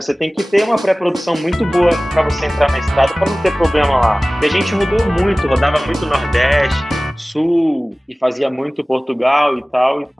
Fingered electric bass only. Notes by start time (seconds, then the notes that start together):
1.53 D2
1.81 A1
2.11 C#2
2.39 C#2
2.68 D2
2.88 C#2
3.16 E2
3.45 G1
3.74 G1
4.03 C#2
4.22 B1
4.51 F#2
4.80 A1
5.08 A1
5.37 C#2
5.56 D2
5.85 A1
6.14 C#2
6.43 C#2
6.71 D2
6.91 D2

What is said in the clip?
Você tem que ter uma pré-produção muito boa para você entrar na estrada para não ter problema lá. E a gente rodou muito, rodava muito Nordeste, Sul e fazia muito Portugal e tal.